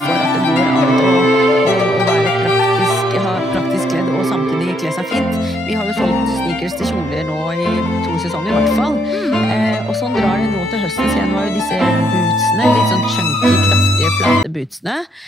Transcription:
Already playing: D4
0.02 C3 E4 G5
0.25 A5
0.44 E4 G5
0.56 F5
0.76 E5
0.84 E4 A4 C5
1.28 F4
1.48 D5
1.66 A#2 G4 E5
1.79 D5
2.00 G5
2.07 G4 E5
2.26 F5
2.47 G4 G5
2.59 A5
2.80 G5
2.89 F4 E5
3.12 D5
3.32 C3 E4 D5
3.78 E4 F4 C5
3.91 E4
4.14 A4
4.24 G4
4.47 A4
4.67 A#4
4.78 C5
5.00 A#4
5.11 F2 A3 C4 F5
5.33 E5
5.54 F5
5.96 C2 A3 C4 A5
6.08 A#5
6.28 A5
6.37 G5
6.49 F5
6.71 D5
6.80 E2 A#3 C4 C5
7.64 F2 A3 F4
7.86 A4
8.08 A#4
8.29 C5
8.48 D2 A3 F4 D5
8.70 C5
8.91 D5
9.31 A2 A3 F4 F5
9.43 G5
9.65 F5
9.72 E5
9.86 D5
10.06 A#4
10.14 C#2 A3 G4 A4
10.97 D2 C4 F4
11.37 E5
11.60 A5
11.70 G5
11.79 A2 C4 E4 A5
12.60 A2 B3 D#4 B5
13.03 D#6
13.12 E6
13.33 D#6
13.42 G2 B3 E4 E6
14.03 D6
14.24 G2 B3 E4 C6
14.38 B5

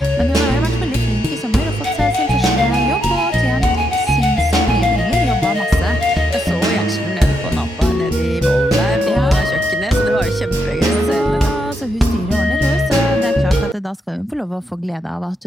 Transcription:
Already playing: C#2 C#5
0.04 ride
0.20 D#2
0.35 snare, ride
0.50 A#1
0.64 snare, ride
0.94 A#1, ride
1.24 D#3, ride
1.54 G#1, kick, ride
1.84 F#5, ride
1.94 E5 F5
1.99 G#1
2.12 F#5, ride
2.28 B1 G#5
2.42 F#5, snare, ride
2.57 C#2 F5
2.71 G#5, snare, ride
3.02 F#1 A#5, ride
3.16 G#5
3.31 A#1 D#5, ride
3.61 D#2 F#5, kick, ride
3.77 G#5
3.90 F#5, ride
4.06 C#2 G#5
4.21 F#5, ride
4.36 D#2 F5
4.52 F#5, snare, ride
4.67 A#1 G#5
4.82 F5, ride
4.97 D#5
5.11 A#1 F5, ride
5.26 F#5
5.41 D#3 F5, ride
5.54 D#5
5.72 D#2, kick, ride
5.84 D#5
6.00 F5, ride
6.15 D#2 D#5
6.31 C#5, ride
6.46 F2 D#5
6.62 snare, ride
6.76 G#2
6.92 ride
7.21 C#2, kick, ride
7.52 D#2, ride
7.81 D#2 F#4, kick, closed hi-hat
8.11 D#2 A#4, closed hi-hat
8.41 C#2 B4, closed hi-hat
8.71 A#1 C#5, snare, closed hi-hat
9.01 closed hi-hat
9.16 C#2
9.31 D#5, kick, closed hi-hat
9.62 closed hi-hat
9.91 G#1 B4, kick, closed hi-hat
10.21 G#1 A#4, closed hi-hat
10.51 F#1, snare, closed hi-hat
10.81 D#2 G#4, snare, closed hi-hat
11.11 closed hi-hat
11.26 F#1
11.41 kick, closed hi-hat
11.71 closed hi-hat
12.01 D#2, kick, closed hi-hat
12.31 D#2 D#5, closed hi-hat
12.61 C#2, snare, closed hi-hat
12.91 A#1 C#5, snare, closed hi-hat
13.21 closed hi-hat
13.36 C#2
13.51 A#4, kick, closed hi-hat

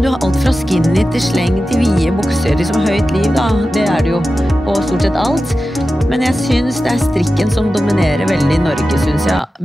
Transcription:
Already playing: D#2 D#3 A#3 C#4 F#4
0.20 C#2 C#4, closed hi-hat
0.33 C#4, closed hi-hat
0.46 D#4, kick, closed hi-hat
0.71 A#1 D#4, closed hi-hat
0.84 C#4, closed hi-hat
0.96 D#4, kick, closed hi-hat
1.22 C#4, closed hi-hat
1.34 B3, closed hi-hat
1.47 A#3, kick, closed hi-hat
1.72 D#2 C#4, closed hi-hat
1.85 D#4, closed hi-hat
1.96 A#3, kick, closed hi-hat
2.22 D#2 C#4, closed hi-hat
2.35 C#4, closed hi-hat
2.48 D#4, kick, closed hi-hat
2.72 D#4, closed hi-hat
2.85 C#4, closed hi-hat
2.98 D#2 D#4, kick, closed hi-hat
3.24 C#4, closed hi-hat
3.36 B3, closed hi-hat
3.49 A#3, kick, closed hi-hat
3.74 D#2 C#4, closed hi-hat
3.86 D#4, closed hi-hat
3.99 A#3, kick, closed hi-hat
4.24 C#2 C#4, closed hi-hat
4.37 C#4, closed hi-hat
4.50 D#4, kick, closed hi-hat
4.74 A#1 D#4, closed hi-hat
4.87 C#4, closed hi-hat
4.99 D#4, kick, closed hi-hat
5.25 C#4, closed hi-hat
5.37 B3, closed hi-hat
5.50 A#3, kick, closed hi-hat
5.75 D#2 C#4, closed hi-hat
5.88 D#4, closed hi-hat
6.00 A#3, kick, closed hi-hat
6.25 F2 C#4, closed hi-hat
6.38 A#1 C#4, closed hi-hat
6.50 D#4, kick, closed hi-hat
6.75 D#4, closed hi-hat
6.88 C#4, closed hi-hat
7.01 G#1 G#3 D#4 F#4 B4, kick, closed hi-hat
7.26 C#4, closed hi-hat
7.38 B3, closed hi-hat
7.51 A#3, kick, closed hi-hat
7.76 G#1 C#4, closed hi-hat
7.88 D#4, closed hi-hat
8.01 B3, kick, closed hi-hat
8.25 F#1 C#4, closed hi-hat
8.39 C#4, closed hi-hat
8.52 D#4, kick, closed hi-hat
8.77 D#2 D#4, closed hi-hat
8.90 C#4, closed hi-hat
9.02 D#4, kick, closed hi-hat
9.27 C#4, closed hi-hat

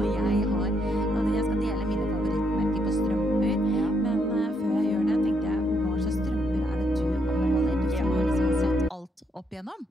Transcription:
Already playing: G#1 G#3 C4 D#4 A#4
4.44 B1 F#3
4.83 C#4
5.11 B4

